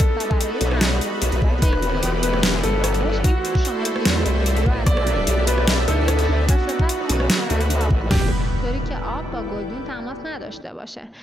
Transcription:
Already playing: B3 A4 B5
0.00 D#4 F#4 A4 B4
0.20 closed hi-hat
0.31 kick
0.41 closed hi-hat
0.61 B1, open hi-hat
0.71 cross-stick
0.81 snare, closed hi-hat
1.01 closed hi-hat
1.22 B1, closed hi-hat
1.32 B1, closed hi-hat
1.42 kick
1.62 E1 E3 B3 G4 A4 B4, kick, closed hi-hat
1.73 cross-stick
1.82 closed hi-hat
1.93 D5
2.03 E1, closed hi-hat
2.23 B4, open hi-hat
2.34 E5, cross-stick
2.43 snare, closed hi-hat
2.64 G1 A4, closed hi-hat
2.84 cross-stick, closed hi-hat
2.94 closed hi-hat
3.04 G1
3.24 A3 E4 F#4 C5, kick, closed hi-hat
3.45 closed hi-hat
3.55 kick
3.65 closed hi-hat
3.85 open hi-hat
3.96 cross-stick
4.05 E2, snare, closed hi-hat
4.26 C2, closed hi-hat
4.46 closed hi-hat
4.57 closed hi-hat
4.66 A1, kick
4.86 B1 B3 D4 G4 D5, kick, closed hi-hat
4.97 cross-stick
5.07 closed hi-hat
5.27 B1 B5, closed hi-hat
5.47 B4, open hi-hat
5.58 cross-stick
5.68 snare, closed hi-hat
5.88 D2 A4, closed hi-hat
6.08 cross-stick, closed hi-hat
6.19 closed hi-hat
6.28 D2
6.49 D#4 F#4, kick, closed hi-hat
6.69 closed hi-hat
6.79 kick
6.89 closed hi-hat
7.09 B1, open hi-hat
7.20 cross-stick
7.30 D3 A3, snare, closed hi-hat
7.50 D2, closed hi-hat
7.61 closed hi-hat
7.70 closed hi-hat
7.81 closed hi-hat
7.91 A1, kick
8.11 E1 E3 B3 G4, kick, snare, crash, impact

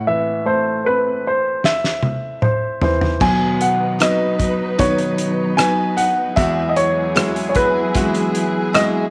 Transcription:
Already playing: A2
0.07 E3 E5
0.45 A3 C5
0.85 C4 B4
1.27 C5
1.64 E5, snare
1.84 snare
2.03 high tom
2.42 C5, mid tom
2.81 E3 C5, floor tom
3.01 floor tom
3.20 B2 D#3 F#3 B3 D#4 B4 G#5, kick, crash
3.61 F#5, closed hi-hat
3.99 F#3 B3 D#4 F#4 B4 D#5, cross-stick, closed hi-hat
4.38 F#3 B3 D#4 B4, kick, closed hi-hat
4.78 B2 D#3 F#3 B3 D#4 F#4 B4 C#5, kick, closed hi-hat
4.98 closed hi-hat
5.18 closed hi-hat
5.57 F#3 B3 D#4 F#4 B4 G#5, cross-stick, closed hi-hat
5.96 F#3 B3 D#4 B4 F#5, closed hi-hat
6.36 E2 E3 F#3 G#3 B3 E4 F#4 G#4 E5, kick, closed hi-hat
6.69 D#5
6.76 C#5, closed hi-hat
7.15 G#3 B3 E4 F#4, cross-stick, closed hi-hat
7.36 closed hi-hat
7.49 C#5
7.55 B3 E4 F#4 B4, kick, closed hi-hat
7.95 E3 G#3 B3 E4 F#4, kick, closed hi-hat
8.15 closed hi-hat
8.35 closed hi-hat
8.73 G#3 B3 E4 F#4 D#5, cross-stick, closed hi-hat

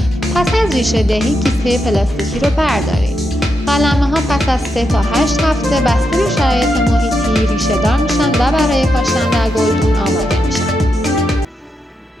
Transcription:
Already playing: D3 F3 A3 E4 F4
0.11 closed hi-hat
0.23 D2, finger snap, snare, open hi-hat, tambourine
0.35 D1, closed hi-hat
0.47 kick, snare, tambourine
0.59 D2, snare
0.72 D2, finger snap, open hi-hat, tambourine
0.85 D2, snare
0.96 G4, kick, tambourine
1.09 closed hi-hat
1.21 D2, snare, open hi-hat, tambourine
1.34 D2
1.45 kick, snare, tambourine
1.59 snare
1.70 D2, open hi-hat, tambourine
1.83 D2, snare
1.94 kick, tambourine
2.08 snare
2.19 D2, finger snap, open hi-hat, tambourine
2.32 D1, snare
2.44 kick, snare, tambourine
2.57 D2, snare
2.68 D2, finger snap, open hi-hat, tambourine
2.81 D2, closed hi-hat
2.93 kick, tambourine
3.06 open hi-hat
3.18 D2, open hi-hat, tambourine
3.31 D2, closed hi-hat
3.42 kick, snare, tambourine
3.55 snare
3.67 D2, open hi-hat, tambourine
3.80 D2
3.91 kick, snare, tambourine
4.04 snare
4.16 D2, finger snap, snare, open hi-hat, tambourine
4.29 C2, snare, tambourine
4.41 kick, snare
4.54 D2, tambourine
4.65 D2, finger snap, open hi-hat, tambourine
4.78 C2, snare
4.90 F3 A#3 D4 F4 D5, kick, closed hi-hat, tambourine, shaker
5.03 A3, closed hi-hat, shaker
5.14 A#1 D4, snare, open hi-hat, tambourine, shaker
5.27 A#1 D4, closed hi-hat, shaker
5.39 D4, kick, snare, closed hi-hat, tambourine, shaker
5.51 D4, snare, closed hi-hat, shaker
5.63 A#1 D4 C5, open hi-hat, tambourine, shaker
5.76 A#1 D5, snare, closed hi-hat, shaker
5.88 E4, kick, closed hi-hat, tambourine, shaker
6.01 D4, snare, closed hi-hat, shaker
6.13 A#1 A3, finger snap, open hi-hat, tambourine, shaker
6.26 A#2 D5, snare, closed hi-hat, shaker
6.37 D4 F5, kick, snare, closed hi-hat, tambourine, shaker
6.50 A#1 A3, snare, closed hi-hat, shaker
6.62 A#1 D4, finger snap, open hi-hat, tambourine, shaker
6.75 A#1 D4, closed hi-hat, shaker
6.87 C4 D4, kick, closed hi-hat, tambourine, shaker
7.00 D4, open hi-hat, shaker
7.11 A#1 D4 D5, open hi-hat, tambourine, shaker
7.24 A#1 D5, closed hi-hat, shaker
7.36 E4, kick, snare, closed hi-hat, tambourine, shaker
7.48 D4, snare, closed hi-hat, shaker
7.60 A#1 A3, open hi-hat, tambourine, shaker
7.73 A#1 D5, closed hi-hat, shaker
7.85 D4, kick, closed hi-hat, tambourine, shaker
7.98 A3, closed hi-hat, shaker
8.09 A#1 D4, finger snap, snare, open hi-hat, tambourine, shaker
8.22 A#2 D4, closed hi-hat, shaker
8.34 D4, kick, snare, closed hi-hat, tambourine, shaker
8.47 A#1 D4, snare, closed hi-hat, shaker
8.58 A#1 D4, finger snap, open hi-hat, tambourine, shaker
8.72 A#1 D5, snare, closed hi-hat, shaker
8.83 C3 A3 E4 A4 C5, kick, closed hi-hat, tambourine, shaker
8.96 D4, closed hi-hat, shaker
9.08 F2 A3, snare, open hi-hat, tambourine, shaker
9.21 F2 D5, closed hi-hat, shaker
9.32 D4, kick, snare, closed hi-hat, tambourine, shaker
9.46 A3, snare, closed hi-hat, shaker
9.56 F2 D4 A4, open hi-hat, tambourine, shaker
9.70 F2 D4, snare, closed hi-hat, shaker
9.82 D4, kick, closed hi-hat, tambourine, shaker
9.95 D4, snare, closed hi-hat, shaker
10.06 F2 D4, finger snap, open hi-hat, tambourine, shaker
10.19 F1 D5, snare, closed hi-hat, shaker
10.31 E4 A4, kick, snare, closed hi-hat, tambourine, shaker
10.43 F2 D4, snare, closed hi-hat, shaker
10.55 F2 A3, finger snap, open hi-hat, tambourine, shaker
10.68 F2 D5, closed hi-hat, shaker
10.80 C4 D4, kick, closed hi-hat, tambourine, shaker
10.93 A3, open hi-hat, shaker
11.04 F2 D4 G4, snare, open hi-hat, tambourine, shaker
11.18 F2 D4, closed hi-hat, shaker
11.29 D4, kick, snare, closed hi-hat, tambourine, shaker

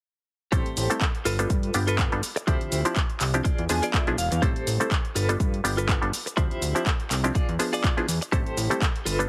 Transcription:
0.52 A1 G3 A3 C4 E4 G4 A4 C5, kick, closed hi-hat, shaker
0.66 A1, closed hi-hat
0.77 A1, open hi-hat, shaker
0.90 G3 A3 C4 E4 A4, closed hi-hat, shaker
1.01 kick, clap, closed hi-hat, shaker
1.15 closed hi-hat
1.25 G1 F4 A4 B4, open hi-hat, shaker
1.39 G3 B3 D4 F4 A4, closed hi-hat, shaker
1.50 G2, kick, closed hi-hat, shaker
1.63 closed hi-hat
1.74 G1 G3 B3 D4 F4 G4, open hi-hat, shaker
1.87 F4 A4 B4, closed hi-hat, shaker
1.99 kick, clap, closed hi-hat, shaker
2.12 G1 G3 B3 D4 F4 A4, closed hi-hat
2.23 open hi-hat, shaker
2.36 muted clean electric guitar stroke, closed hi-hat, shaker
2.47 D2 F3 C4 D4 E4 F4 G4 C5 E5, kick, closed hi-hat, shaker
2.61 D2, closed hi-hat
2.72 D2, open hi-hat, shaker
2.85 F3 C4 D4 E4 G4, closed hi-hat, shaker
2.96 kick, clap, closed hi-hat, shaker
3.10 closed hi-hat
3.21 C2, clap, open hi-hat, shaker
3.34 F3 C4 D4 E4 G4, closed hi-hat, shaker
3.44 F4 G#4 D5, kick, closed hi-hat, shaker
3.58 E2, closed hi-hat
3.69 E2 F3 B3 D4 G#4 E5 G#5, open hi-hat, shaker
3.82 F4 G#4 D5, closed hi-hat, shaker
3.94 B1 E5, kick, clap, closed hi-hat, shaker
4.07 B1 F3 B3 D4 E4 G#4, closed hi-hat
4.18 E1 F5, open hi-hat, shaker
4.31 E2, muted clean electric guitar stroke, closed hi-hat, shaker
4.42 A1 G3 A3 C4 E4 G4 A4 C5, kick, closed hi-hat, shaker
4.56 A1, closed hi-hat
4.67 A1, open hi-hat, shaker
4.80 G3 A3 C4 E4 A4, closed hi-hat, shaker
4.91 kick, clap, closed hi-hat, shaker
5.05 closed hi-hat
5.15 G1 F4 A4 B4, open hi-hat, shaker
5.29 G3 B3 D4 F4 A4, closed hi-hat, shaker
5.40 G2, kick, closed hi-hat, shaker
5.54 closed hi-hat
5.64 G1 G3 B3 D4 F4 G4, open hi-hat, shaker
5.77 F4 A4 B4, closed hi-hat, shaker
5.89 kick, clap, closed hi-hat, shaker
6.02 G1 G3 B3 D4 F4 A4, closed hi-hat
6.13 open hi-hat, shaker
6.26 muted clean electric guitar stroke, closed hi-hat, shaker
6.37 D2 F3 C4 D4 E4 F4 G4 C5 E5, kick, closed hi-hat, shaker
6.51 D2, closed hi-hat
6.62 D2, open hi-hat, shaker
6.75 F3 C4 D4 E4 G4, closed hi-hat, shaker
6.86 kick, clap, closed hi-hat, shaker
7.00 closed hi-hat
7.11 C2, clap, open hi-hat, shaker
7.24 F3 C4 D4 E4 G4, closed hi-hat, shaker
7.35 F4 G#4 D5, kick, closed hi-hat, shaker
7.49 E2, closed hi-hat
7.59 F3 B3 D4 G#4 E5, open hi-hat, shaker
7.73 F4 G#4 D5, open hi-hat, shaker
7.84 kick, clap, closed hi-hat, shaker
7.97 F3 B3 D4 E4 G#4, closed hi-hat
8.08 E2, open hi-hat, shaker
8.21 muted clean electric guitar stroke, closed hi-hat, shaker
8.32 A1 G3 A3 C4 E4 G4 A4 C5, kick, closed hi-hat, shaker
8.46 A1, closed hi-hat
8.57 A1, open hi-hat, shaker
8.70 G3 A3 C4 E4 A4, closed hi-hat, shaker
8.82 kick, clap, closed hi-hat, shaker
8.96 closed hi-hat
9.05 G1 F4 A4 B4, open hi-hat, shaker
9.19 G3 B3 D4 F4 A4, closed hi-hat, shaker

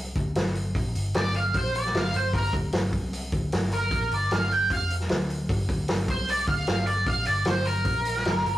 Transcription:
Already playing: C2
0.15 D2, kick, open hi-hat
0.35 G1, snare, open hi-hat
0.46 snare
0.55 open hi-hat
0.75 A#1, kick, open hi-hat
0.95 G1, open hi-hat
1.14 G1 D5, snare, open hi-hat
1.34 F5, open hi-hat
1.54 A#1 C5, kick, open hi-hat
1.75 D5, open hi-hat
1.85 snare
1.94 G1 F5, snare, open hi-hat
2.14 G1 C5, open hi-hat
2.33 G1 A#4, kick, open hi-hat
2.53 D2, kick, open hi-hat
2.72 G1, snare, open hi-hat
2.93 C2, kick, open hi-hat
3.13 open hi-hat
3.32 D2, kick, open hi-hat
3.52 G1, snare, open hi-hat
3.63 snare
3.72 A#4, open hi-hat
3.91 A#1, kick, open hi-hat
4.11 G1 D5, open hi-hat
4.31 G1 F5, snare, open hi-hat
4.51 G5, open hi-hat
4.70 F1 F5, kick, open hi-hat
4.90 open hi-hat
5.00 snare
5.09 D2, snare, open hi-hat
5.30 open hi-hat
5.49 G1, kick, open hi-hat
5.69 D2, kick, open hi-hat
5.88 G1, snare, open hi-hat
6.08 C2 C5, kick, open hi-hat
6.28 D5, open hi-hat
6.47 D2 F5, kick, open hi-hat
6.67 G1, snare, open hi-hat
6.78 snare
6.87 D5, open hi-hat
7.06 A#1 F5, kick, open hi-hat
7.25 G1 D5, open hi-hat
7.45 G1 C5, snare, open hi-hat
7.65 A#4, open hi-hat
7.85 A#1, kick, open hi-hat
8.05 open hi-hat
8.16 snare
8.25 G1, snare, open hi-hat
8.37 snare
8.45 G1, open hi-hat

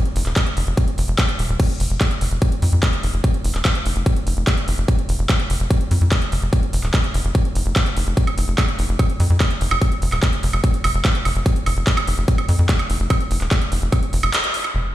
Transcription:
0.05 closed hi-hat
0.16 F1, open hi-hat
0.26 D#1, clap, closed hi-hat
0.36 kick, clap, closed hi-hat
0.47 closed hi-hat
0.57 F1, open hi-hat
0.67 F1, closed hi-hat
0.77 kick, closed hi-hat
0.88 closed hi-hat
0.98 F1, open hi-hat
1.08 F1, closed hi-hat
1.18 kick, clap, closed hi-hat
1.29 closed hi-hat
1.39 D#1, open hi-hat
1.49 D#1, closed hi-hat
1.60 kick, closed hi-hat, crash
1.70 closed hi-hat
1.80 F1, open hi-hat
1.90 F1, closed hi-hat
2.01 kick, clap, closed hi-hat
2.11 closed hi-hat
2.21 F1, open hi-hat
2.31 F1, closed hi-hat
2.42 kick, closed hi-hat
2.52 closed hi-hat
2.62 F2, open hi-hat
2.73 F2
2.83 kick, clap, closed hi-hat
2.93 closed hi-hat
3.03 F1, open hi-hat
3.14 F1, closed hi-hat
3.24 kick, closed hi-hat
3.34 closed hi-hat
3.44 F1, open hi-hat
3.55 D#1, clap, closed hi-hat
3.65 kick, clap, closed hi-hat
3.75 closed hi-hat
3.86 F1, open hi-hat
3.96 F1, closed hi-hat
4.06 kick, closed hi-hat
4.16 closed hi-hat
4.27 F1, open hi-hat
4.37 F1
4.47 kick, clap, closed hi-hat
4.58 closed hi-hat
4.68 F1, open hi-hat
4.78 F1, closed hi-hat
4.88 kick, closed hi-hat
4.99 closed hi-hat
5.09 F1, open hi-hat
5.19 F1, closed hi-hat
5.29 kick, clap, closed hi-hat
5.40 closed hi-hat
5.50 F1, open hi-hat
5.60 F1, closed hi-hat
5.70 kick, closed hi-hat
5.81 closed hi-hat
5.91 F2, open hi-hat
6.01 F2, closed hi-hat
6.12 kick, clap, closed hi-hat
6.22 closed hi-hat
6.32 F1, open hi-hat
6.42 F1, closed hi-hat
6.53 kick, closed hi-hat
6.63 closed hi-hat
6.73 F1, open hi-hat
6.84 D#1, clap
6.94 kick, clap, closed hi-hat
7.04 closed hi-hat
7.14 F1, open hi-hat
7.25 F1, closed hi-hat
7.35 kick, closed hi-hat
7.45 closed hi-hat
7.55 F1, open hi-hat
7.66 F1, closed hi-hat
7.76 kick, clap, closed hi-hat
7.86 closed hi-hat
7.97 F1, open hi-hat
8.07 F1, closed hi-hat
8.17 kick, closed hi-hat
8.27 closed hi-hat, high woodblock
8.38 F1, open hi-hat
8.48 F1, closed hi-hat
8.58 kick, clap, closed hi-hat, high woodblock
8.68 closed hi-hat
8.79 F1, open hi-hat
8.89 F1, closed hi-hat
8.99 kick, closed hi-hat, high woodblock
9.10 closed hi-hat
9.20 F2, open hi-hat
9.30 F2, closed hi-hat
9.40 kick, clap, closed hi-hat, high woodblock
9.51 closed hi-hat
9.61 F1, open hi-hat
9.71 F1, high woodblock
9.81 kick, closed hi-hat
9.92 closed hi-hat
10.02 F1, open hi-hat
10.12 D#1, clap, closed hi-hat, high woodblock
10.23 kick, clap, closed hi-hat
10.33 closed hi-hat
10.43 F1, open hi-hat
10.53 F1, closed hi-hat, high woodblock
10.64 kick, closed hi-hat
10.74 closed hi-hat
10.84 F1, open hi-hat, high woodblock
10.94 F1
11.05 kick, clap, closed hi-hat
11.15 closed hi-hat
11.25 F1, open hi-hat, high woodblock
11.36 F1, closed hi-hat
11.46 kick, closed hi-hat
11.56 closed hi-hat
11.66 F1, open hi-hat, high woodblock
11.77 F1, closed hi-hat
11.87 kick, clap, closed hi-hat
11.97 closed hi-hat, high woodblock
12.07 F1, open hi-hat
12.18 F1, closed hi-hat
12.28 kick, closed hi-hat
12.38 closed hi-hat, high woodblock
12.49 F2, open hi-hat
12.59 F2
12.69 kick, clap, closed hi-hat
12.79 closed hi-hat, high woodblock
12.90 F1, open hi-hat
13.00 F1, closed hi-hat
13.10 kick, closed hi-hat, high woodblock
13.20 closed hi-hat
13.31 F1, open hi-hat
13.41 D#1, clap, closed hi-hat
13.51 kick, clap, closed hi-hat, high woodblock
13.62 closed hi-hat
13.72 F1, open hi-hat
13.82 F1, closed hi-hat
13.92 kick, closed hi-hat, high woodblock
14.03 closed hi-hat
14.13 F1, open hi-hat
14.23 F1, high woodblock
14.34 clap, closed hi-hat
14.44 closed hi-hat
14.54 open hi-hat
14.64 closed hi-hat, high woodblock
14.75 F1

